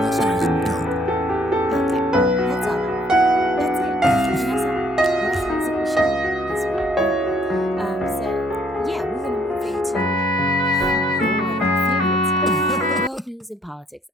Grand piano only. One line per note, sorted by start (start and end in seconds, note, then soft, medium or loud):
0.00 0.40 A1 medium
0.00 0.34 C#4 soft
0.00 1.29 G4 soft
0.00 0.18 A4 medium
0.00 0.86 B4 soft
0.00 2.15 G5 loud
0.00 2.20 A5 loud
0.18 0.55 A4 medium
0.42 0.78 E2 medium
0.64 1.00 A4 soft
0.86 1.09 B4 soft
1.08 1.43 A4 medium
1.29 1.52 G4 soft
1.52 1.87 A4 medium
1.72 2.08 C#4 medium
1.93 2.16 A4 soft
2.13 3.99 B1 medium
2.13 3.10 B4 medium
2.38 2.78 F#4 medium
2.62 2.88 G#4 soft
2.88 3.26 F#4 soft
3.10 3.35 E4 soft
3.10 4.03 F#5 loud
3.36 3.73 F#4 soft
3.58 3.95 D4 soft
3.81 4.05 F#4 soft
4.02 5.95 C2 medium
4.02 4.99 F5 medium
4.28 4.66 F#4 soft
4.51 4.76 G#4 soft
4.75 5.15 F#4 soft
4.98 5.25 F4 soft
4.98 5.95 D#5 medium
5.24 5.64 F#4 medium
5.50 5.89 D#4 soft
5.74 5.99 F#4 soft
5.97 7.96 C#2 medium
5.97 6.99 D#5 medium
6.24 6.64 F#4 soft
6.50 6.75 G#4 soft
6.74 7.15 F#4 soft
6.97 7.25 E4 soft
6.97 9.46 C#5 medium
7.26 7.66 F#4 soft
7.50 7.90 F#3 soft
7.77 8.01 F#4 soft
8.01 9.91 C#2 medium
8.26 8.64 G#4 soft
8.50 8.74 A4 soft
8.75 9.13 G#4 soft
8.99 9.23 F#4 soft
9.24 9.63 G#4 soft
9.50 9.87 F4 soft
9.74 9.95 G#4 soft
9.95 11.56 F#2 soft
10.39 11.04 C#3 soft
10.81 11.16 C#4 soft
10.81 11.16 F#4 soft
11.21 11.61 A3 soft
11.61 13.07 F#2 medium
12.02 12.65 F#3 soft
12.42 12.77 D4 soft
12.42 12.77 F#4 soft
12.81 13.07 B3 soft